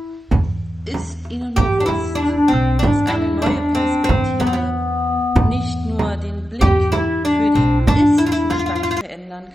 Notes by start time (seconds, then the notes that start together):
Already playing: E4
0.00 darbuka ka
0.31 E2, darbuka dum, frame drum
0.48 darbuka ka
0.63 darbuka ka
0.94 darbuka tek, frame drum
1.10 darbuka ka
1.25 darbuka tek
1.41 darbuka ka
1.56 E2 G4, darbuka dum, frame drum
1.74 darbuka ka
1.80 D4
1.86 E4, darbuka tek, frame drum
2.15 D4
2.23 D4
2.29 E4
2.37 D4
2.48 C4
2.52 B1 C4
2.79 D4, frame drum
2.84 E2 D4, darbuka dum
3.07 D4 E4
3.15 E4, darbuka ka
3.40 D4 E4
3.46 D4, darbuka tek, frame drum
3.75 C4
4.04 C4
4.09 E2 C4, frame drum, darbuka dum
4.25 darbuka ka
4.40 B3, darbuka tek, frame drum
4.47 C4
4.53 B3
5.05 darbuka ka
5.36 E2, darbuka dum, frame drum
5.99 darbuka tek, frame drum
6.61 E2 G4, darbuka dum, frame drum
6.77 darbuka ka
6.92 E4, darbuka tek, frame drum
7.25 D4
7.55 B1 C4
7.81 E4
7.86 E2 D4, darbuka dum, frame drum
8.18 E4, darbuka ka
8.26 F4
8.32 E4
8.50 F4, darbuka tek, frame drum
8.59 F4
8.66 F4
8.76 F4
8.83 F4
8.91 F4
8.97 F4